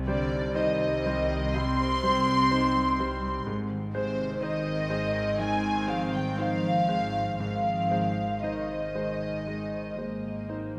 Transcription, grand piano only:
0.00 1.51 C2 medium
0.07 0.51 G3 soft
0.07 0.51 C5 soft
0.55 1.01 D#4 soft
0.55 1.01 C5 medium
1.06 1.52 G3 soft
1.06 1.52 C5 soft
1.55 2.02 G3 soft
2.03 2.48 G3 soft
2.03 2.48 C5 soft
2.51 2.95 D#4 soft
2.51 2.95 C5 medium
3.00 3.43 G3 soft
3.00 3.43 C5 medium
3.47 5.34 G#2 medium
3.95 4.38 G#3 soft
3.95 4.38 C5 soft
4.43 4.86 D#4 soft
4.43 4.87 C5 soft
4.90 5.35 G#3 soft
4.90 5.35 C5 soft
5.38 6.18 D#3 soft
5.88 6.34 G#3 soft
5.88 6.34 C5 soft
6.38 6.84 D#4 soft
6.38 6.84 C5 soft
6.88 7.35 G#3 soft
6.88 7.35 C5 soft
7.40 9.42 G#2 soft
7.91 8.39 G#3 soft
7.91 8.39 C5 soft
8.43 8.91 D#4 soft
8.43 8.91 C5 soft
8.95 9.42 G#3 soft
8.95 9.42 C5 soft
9.47 9.96 G#3 soft
9.98 10.44 G#3 soft
9.98 10.45 C5 soft
10.49 10.78 D#4 soft
10.49 10.78 C5 soft

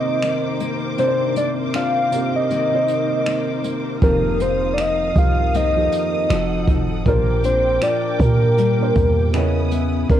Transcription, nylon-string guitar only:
0.00 0.97 C3 medium
0.00 0.22 D#3 medium
0.00 0.22 A#3 medium
0.22 2.50 D#3 medium
0.22 0.60 A#3 medium
0.60 1.36 A#3 medium
0.98 4.02 C3 medium
0.98 1.73 D4 medium
1.36 2.50 A#3 medium
1.74 2.50 D4 medium
2.50 3.26 D#3 medium
2.50 3.26 A#3 medium
3.26 5.54 D#3 medium
3.26 3.64 A#3 medium
3.64 4.40 A#3 medium
4.02 6.39 F2 medium
4.02 4.78 C4 medium
4.40 5.54 A#3 medium
4.78 5.54 C4 medium
5.54 6.30 D#3 medium
5.54 6.39 A#3 medium
5.54 6.39 C4 medium
6.30 8.58 F3 medium
6.68 7.06 D#4 medium
7.06 9.43 A#2 medium
7.06 7.81 F4 medium
7.44 8.57 D4 medium
7.82 8.58 F4 medium
8.58 9.43 G3 medium
8.58 9.43 D4 medium
8.58 9.43 F4 medium
9.34 10.09 C#3 medium
9.72 10.18 B3 medium
10.10 10.20 C3 medium
10.10 10.20 D4 medium

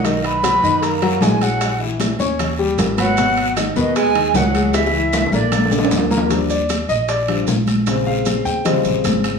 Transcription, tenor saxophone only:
0.04 0.25 D#3 medium
0.23 0.84 B3 medium
0.82 1.24 A#3 medium
1.22 1.44 G#3 medium
1.42 1.81 F#3 medium
2.99 3.53 F#3 medium
3.77 3.95 D#3 medium
3.96 4.36 G#3 loud
4.35 4.76 F#3 medium
4.75 5.33 E3 medium
5.33 6.07 D3 medium

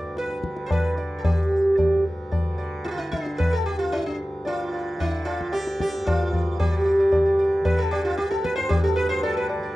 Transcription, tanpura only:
0.00 1.42 D2 medium
0.00 1.92 G2 medium
0.00 0.42 D3 medium
0.42 0.93 D3 medium
0.93 2.43 D3 medium
1.42 3.45 D2 medium
1.93 3.96 G2 medium
2.43 2.94 D3 medium
2.94 4.46 D3 medium
3.45 5.47 D2 medium
3.96 5.97 G2 medium
4.46 4.96 D3 medium
4.96 6.48 D3 medium
5.47 8.10 D2 medium
5.97 6.62 G2 medium
6.48 7.12 D3 medium
6.62 8.59 G2 medium
7.12 7.60 D3 medium
7.60 9.08 D3 medium
8.10 9.76 D2 medium
8.59 9.76 G2 medium
9.08 9.58 D3 medium
9.58 9.76 D3 medium

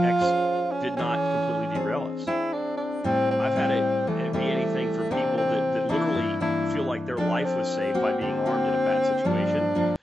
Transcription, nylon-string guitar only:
0.00 0.95 F3 medium
0.21 0.94 C#4 medium
0.21 0.94 G#4 medium
0.21 0.94 C5 medium
0.98 1.99 E3 medium
0.98 1.72 G#4 medium
1.75 2.22 C4 medium
1.75 2.23 D4 medium
1.75 2.23 G#4 medium
2.27 3.00 C4 medium
2.27 3.00 D4 medium
2.27 3.01 G#4 medium
3.04 4.05 A2 medium
3.04 3.37 G3 medium
3.04 3.38 C4 medium
3.04 3.38 E4 medium
3.56 4.29 G3 medium
3.56 4.29 C4 medium
3.56 4.29 E4 medium
4.07 5.08 E3 medium
4.33 5.07 G3 medium
4.33 5.07 C4 medium
4.33 5.07 E4 medium
5.11 6.11 C3 medium
5.11 5.62 E3 medium
5.11 5.62 A#3 medium
5.11 5.62 D4 medium
5.89 6.36 E3 medium
5.89 6.36 A#3 medium
5.89 6.36 D4 medium
6.14 7.15 G2 medium
6.40 7.13 E3 medium
6.40 7.14 A#3 medium
6.40 7.14 D4 medium
7.17 7.94 F3 medium
7.17 7.90 C4 medium
7.17 7.91 D4 medium
7.17 7.91 A4 medium
7.94 8.42 A#3 medium
7.94 8.42 C4 medium
7.94 8.42 F#4 medium
8.21 9.21 D3 medium
8.46 9.19 A#3 medium
8.46 9.19 C4 medium
8.46 9.20 F#4 medium
9.25 9.96 G2 medium
9.25 9.72 F3 medium
9.25 9.72 A#3 medium
9.25 9.72 D4 medium
9.75 9.96 F3 soft
9.75 9.96 A#3 medium
9.75 9.96 D4 medium

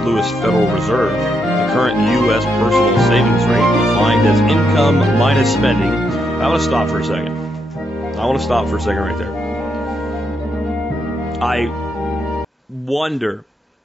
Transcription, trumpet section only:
0.00 2.93 C5 medium
2.96 4.46 A#4 loud
4.49 4.98 A#4 loud
5.01 5.54 G#4 medium
5.55 5.93 A#4 medium
6.09 7.45 A#4 medium
7.75 8.24 A#4 medium
8.28 8.79 A#4 medium
8.81 9.32 A#4 medium
9.33 10.36 A#4 medium
10.39 10.89 A#4 medium
10.90 11.41 A#4 medium
11.42 11.92 A#4 medium
11.94 12.44 A#4 medium

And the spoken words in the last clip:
Louis Federal Reserve, the current U.S. personal savings rate, defined as income minus spending. I want to stop for a second. I want to stop for a second right there. I wonder